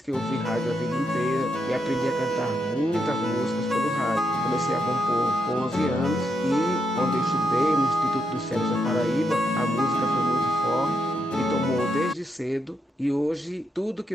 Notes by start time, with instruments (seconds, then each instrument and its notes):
0.13 steel-string acoustic guitar A2 E3 A3 C#4 E4, melodica A4
0.44 melodica B4
0.58 steel-string acoustic guitar E3 A3 C#4 E4
0.91 melodica C#5
1.06 steel-string acoustic guitar E3 A3 C#4 E4, melodica C#5
1.36 steel-string acoustic guitar A3 C#4 E4
1.52 steel-string acoustic guitar E2 B2 E3 G#3 B3 E4, melodica B4
1.99 steel-string acoustic guitar E3 G#3 B3 E4
2.29 steel-string acoustic guitar E3 G#3 B3 E4
2.45 steel-string acoustic guitar E3 G#3 B3 E4
2.76 steel-string acoustic guitar E3 G#3 B3 E4
2.92 steel-string acoustic guitar A2 E3 A3 C#4 E4, melodica A4
3.23 melodica B4
3.39 steel-string acoustic guitar E3 A3 C#4 E4
3.69 steel-string acoustic guitar A3 C#4 E4, melodica C#5
3.86 steel-string acoustic guitar E3 A3 C#4 E4
4.16 melodica G#4
4.33 steel-string acoustic guitar E2 B2 E3 G#3 B3 E4
4.79 steel-string acoustic guitar E3 G#3 B3 E4
5.25 steel-string acoustic guitar E3 G#3 B3 E4
5.55 steel-string acoustic guitar E3 G#3 B3 E4
5.72 steel-string acoustic guitar F#2 C#3 F#3 A3 C#4 F#4, melodica A4
6.03 melodica B4
6.18 steel-string acoustic guitar F#3 A3 C#4 F#4
6.51 melodica A4
6.65 steel-string acoustic guitar F#3 A3 C#4 F#4
6.95 steel-string acoustic guitar F#3 A3 C#4 F#4, melodica G#4
7.12 steel-string acoustic guitar E2 B2 E3 G#3 D4 E4
7.59 steel-string acoustic guitar E3 G#3 D4 E4
8.05 steel-string acoustic guitar E3 G#3 D4 E4
8.35 steel-string acoustic guitar E3 G#3 D4 E4
8.52 steel-string acoustic guitar A2 E3 A3 C#4 E4, melodica A4
8.74 melodica C#5
8.84 melodica B4
8.99 steel-string acoustic guitar E3 A3 C#4 E4
9.29 steel-string acoustic guitar A3 C#4 E4, melodica C#5
9.45 steel-string acoustic guitar E3 A3 C#4 E4
9.75 steel-string acoustic guitar A3 C#4 E4, melodica G#4
9.93 steel-string acoustic guitar E2 B2 E3 G#3 B3 E4
10.39 steel-string acoustic guitar E3 G#3 B3 E4
10.85 steel-string acoustic guitar E3 G#3 B3 E4
11.15 steel-string acoustic guitar E3 G#3 B3 E4
11.31 steel-string acoustic guitar F#2 C#3 F#3 A3 C#4 F#4, melodica A4
11.62 melodica B4
11.78 steel-string acoustic guitar F#3 A3 C#4 F#4, melodica C#5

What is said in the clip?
que eu ouvi rádio a vida inteira e aprendi a cantar muitas músicas pelo rádio. Comecei a compor com 11 anos e onde eu estudei estudei no Instituto dos Cegos da Paraíba, a música foi muito forte, me tomou desde cedo e hoje tudo que